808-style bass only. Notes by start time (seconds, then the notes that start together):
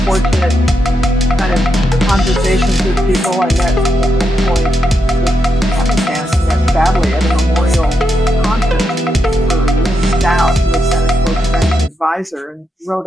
Already playing: E1
0.33 D2
0.68 E1
1.03 E1
2.09 E1
3.50 E1
4.56 E1
4.91 E1
6.33 D2
6.68 E1
7.04 B1
7.74 E1
9.15 E1
10.21 E1
10.56 E1
11.62 D2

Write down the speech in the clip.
fortunate kind of conversations with people. I met at one point, just happenstance, met sadly at a memorial conference the, for Lynn Stout, who had been a close friend and advisor, and wrote